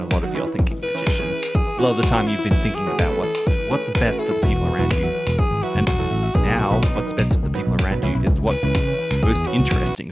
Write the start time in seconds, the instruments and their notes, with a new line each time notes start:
0.11 synth arpeggio sound F#3, finger snap, kick
0.23 synth arpeggio sound D#3, synth pluck F#3 D#4 F#4
0.35 synth pluck E3 C#4 B4, synth arpeggio sound E4
0.47 synth arpeggio sound E4
0.59 synth arpeggio sound E3, kick
0.71 synth arpeggio sound E3
0.83 synth arpeggio sound E3, alto saxophone B4
0.95 synth pluck E3 C#4 B4, synth arpeggio sound E3
1.07 synth arpeggio sound G#3, finger snap, kick
1.19 synth pluck E3 C#4 G#4
1.31 synth arpeggio sound E3
1.43 finger snap
1.55 synth arpeggio sound E3, alto saxophone G#4, kick
1.67 synth arpeggio sound E3
1.79 synth pluck E3 C#4 F#4, synth arpeggio sound E3, alto saxophone F#4
2.03 synth arpeggio sound G#3, finger snap, kick
2.15 synth pluck E3 C#4 B4, synth arpeggio sound E3
2.27 synth arpeggio sound E4, alto saxophone E4
2.39 synth arpeggio sound E4
2.51 synth arpeggio sound E3, synth pluck A3 C#4 B4, alto saxophone E4, kick
2.63 synth arpeggio sound E3
2.75 synth arpeggio sound E3, alto saxophone G#4
2.87 synth arpeggio sound E3, synth pluck A3 C#4 F#4
2.99 synth arpeggio sound A3, alto saxophone A4, finger snap, kick
3.11 synth pluck A3 C#4 B4
3.23 synth arpeggio sound E3, alto saxophone A4
3.35 finger snap
3.47 synth arpeggio sound E3, alto saxophone B4, kick
3.59 synth arpeggio sound E3
3.71 synth arpeggio sound E3, synth pluck A3 C#4 B4
3.95 synth arpeggio sound A3, alto saxophone B4, finger snap, kick
4.07 synth arpeggio sound E3, synth pluck A3 C#4 F#4
4.19 synth arpeggio sound E4, alto saxophone A4
4.31 synth arpeggio sound E4
4.43 fingered electric bass E1, synth arpeggio sound E3, synth pluck F#3 E4 B4, alto saxophone F#4, kick
4.55 synth arpeggio sound E3
4.67 synth arpeggio sound E3
4.79 fingered electric bass E1, synth arpeggio sound E3, synth pluck F#3 E4 B4
4.91 fingered electric bass E2, synth arpeggio sound F#3, alto saxophone B4, finger snap, kick
5.03 synth pluck F#3 E4 F#4
5.15 synth arpeggio sound E3
5.27 fingered electric bass E1, finger snap
5.39 synth arpeggio sound E3, alto saxophone G#4, kick
5.51 fingered electric bass G#1, synth arpeggio sound E3
5.63 synth arpeggio sound E3, synth pluck F#3 E4 B4, alto saxophone F#4
5.75 fingered electric bass F#1
5.87 fingered electric bass E1, synth arpeggio sound F#3, alto saxophone F#4, finger snap, kick
5.99 synth arpeggio sound E3, synth pluck F#3 E4 A4
6.11 fingered electric bass A1, synth arpeggio sound E5
6.23 synth arpeggio sound E5
6.35 fingered electric bass B1, synth arpeggio sound D#3, synth pluck F#3 D#4 B4, alto saxophone G#4, kick
6.47 synth arpeggio sound D#3
6.59 synth arpeggio sound D#3, alto saxophone F#4
6.71 fingered electric bass B1, synth arpeggio sound D#3, synth pluck F#3 D#4 B4
6.83 fingered electric bass B2, synth arpeggio sound F#3, alto saxophone D#4, finger snap, kick
6.95 synth pluck F#3 D#4 B4
7.07 synth arpeggio sound D#3
7.19 fingered electric bass B1, finger snap
7.31 synth arpeggio sound D#3, kick
7.43 fingered electric bass C#2, synth arpeggio sound D#3
7.55 synth arpeggio sound D#3, synth pluck F#3 D#4 B4
7.67 fingered electric bass B1
7.79 synth arpeggio sound F#3, finger snap, kick
7.91 fingered electric bass B1, synth arpeggio sound D#3, synth pluck F#3 D#4 B4
8.03 fingered electric bass C#2, synth pluck E3 C#4 B4, synth arpeggio sound E4
8.15 fingered electric bass B1, synth arpeggio sound E4
8.27 fingered electric bass C#2, synth arpeggio sound E3, kick
8.39 synth arpeggio sound E3
8.51 synth arpeggio sound E3, alto saxophone B4
8.63 fingered electric bass C#2, synth pluck E3 C#4 B4, synth arpeggio sound E3
8.75 fingered electric bass C#3, synth arpeggio sound G#3, finger snap, kick
8.87 synth pluck E3 C#4 B4
8.99 synth arpeggio sound E3
9.11 fingered electric bass C#2, finger snap
9.23 synth arpeggio sound E3, alto saxophone G#4, kick
9.35 fingered electric bass E2, synth arpeggio sound E3
9.47 synth pluck E3 C#4 B4, synth arpeggio sound E3, alto saxophone F#4
9.59 fingered electric bass C#2
9.71 fingered electric bass B1, synth arpeggio sound G#3, finger snap, kick
9.83 synth pluck E3 C#4 B4, synth arpeggio sound E3